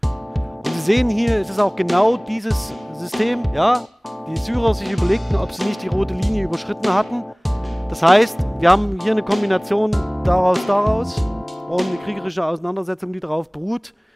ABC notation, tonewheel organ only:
X:1
M:4/4
L:1/16
Q:"Swing 16ths" 1/4=97
K:Bblyd
V:1 name="Tonewheel organ"
[B,,A,CD]4 [B,,A,CD]8- [B,,A,CD]3 z | [B,,A,CD]4 [B,,A,CD]4 z2 [B,,A,CD]6 | [B,,A,CD]4 [B,,A,CD]8- [B,,A,CD]3 z | [B,,A,CD]4 [B,,A,CD]4 z2 [B,,A,CD]6 |
[D,CEF]4 [D,CEF]8- [D,CEF]3 z |]